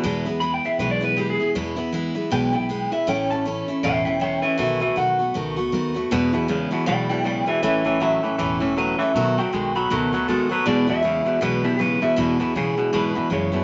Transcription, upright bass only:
X:1
M:4/4
L:1/8
Q:"Swing" 1/4=158
K:E
V:1 name="Upright bass" clef=bass
E,,4 B,,,4 | E,,4 B,,,4 | A,,,4 E,,,4 | B,,,2 B,,,2 C,,2 D,,2 |
E,,4 B,,,4 | A,,,4 E,,,4 | B,,,2 B,,,2 C,,2 D,,2 | E,,4 B,,,4 |
E,,2 B,,2 G,, z F,,2 |]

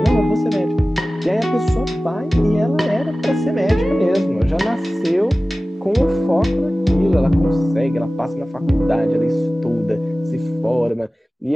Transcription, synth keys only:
X:1
M:4/4
L:1/8
Q:"Swing 16ths" 1/4=66
K:C#m
V:1 name="Synth keys"
[E,B,DG]3 z2 [E,B,DG] z [E,B,DG] | [F,CEA]3 z2 [F,CEB] z [F,CEA] | [E,CDB] z2 [E,CDB]4- [E,CDB] |]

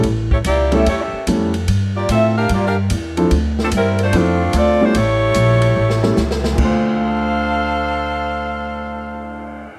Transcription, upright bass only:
X:1
M:4/4
L:1/8
Q:"Swing" 1/4=147
K:Dm
V:1 name="Upright bass" clef=bass
A,,,2 ^C,,2 E,, z F,,2 | G,,2 A,,2 G,,2 E,,2 | D,,2 G,,2 F,,2 D,,2 | A,,,2 B,,,2 A,,,2 ^C,,2 |
D,,8- | D,,8 |]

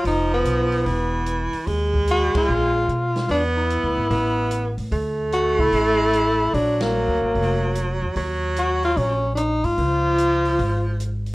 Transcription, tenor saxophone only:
X:1
M:4/4
L:1/16
Q:"Swing" 1/4=148
K:D#m
V:1 name="Tenor saxophone"
D2 B,12 z2 | z4 F2 E8- E2 | =D2 =E12 z2 | z4 F2 =E8- E2 |
=D2 A,12 z2 | z4 F2 E2 C3- C/2 =D/2 ^D2 E2- | E12 z4 |]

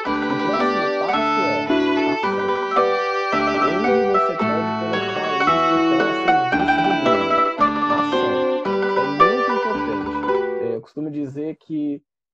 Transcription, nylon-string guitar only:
X:1
M:4/4
L:1/8
Q:1/4=112
K:G
V:1 name="Nylon-string guitar"
D,2 [B,DG]2 D,2 [DEF]2 | G,2 [GBf]2 D,2 [GBf]2 | A,2 [G,A^c]2 E,2 [G,Ac]2 | D,2 [DGB]2 D,2 [CDF]2 |
G,2 [GBf]2 D,2 [FGB]2 |]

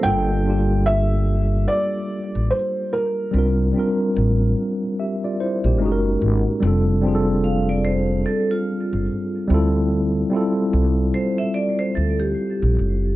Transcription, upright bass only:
X:1
M:4/4
L:1/16
Q:"Swing 16ths" 1/4=73
K:Gdor
V:1 name="Upright bass" clef=bass
G,,,8 z3 A,,, z4 | C,,2 z2 A,,,2 z4 z B,,, ^F,,,2 ^G,,, z | F,,,8 z3 G,,, z2 D,,2- | D,,2 z2 C,,2 z4 D,,2 z B,,, ^F,,,2 |]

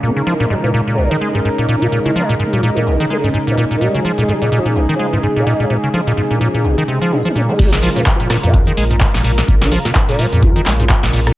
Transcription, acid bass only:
X:1
M:4/4
L:1/16
Q:"Swing 16ths" 1/4=127
K:Bbm
V:1 name="Acid bass" clef=bass
B,, D, F, B,, A,, B,, B,, B,, B,,, E, A, A,, A,, B,, B,, B,, | B,, D, F, B,, A,, B,, B,, B,, B,,, E, A, A,, A,, B,, B,, B,, | B,, D, F, B,, A,, B,, B,, B,, B,,, E, A, A,, A,, B,, B,, B,, | B,, D, F, B,, A,, B,, B,, B,, B,,, E, C, F, B,, F, B,, B, |
B,, D, F, B,, A,, B,, B,, B,, B,,, E, A, A,, A,, B,, B,, B,, | B,, D, F, B,, A,, B,, B,, B,, B,,, E, A, A,, A,, B,, B,, B,, |]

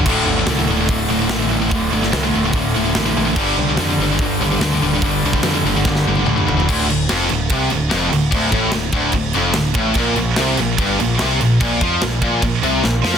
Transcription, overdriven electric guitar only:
X:1
M:4/4
L:1/8
Q:1/4=145
K:Dm
V:1 name="Overdriven electric guitar" clef=bass
[D,,A,,D,]8 | [D,,A,,D,]8 | [G,,D,G,]8 | [G,,D,G,]8 |
D,, D,, F,, D,, C, D,, F,, D,, | D,, A,, D,, D,, D,, F,, D,, A,, | B,, B,, C, B,, G,, B,, C, B,, | B,, F, B,, B,, B,, C, B,, F, |]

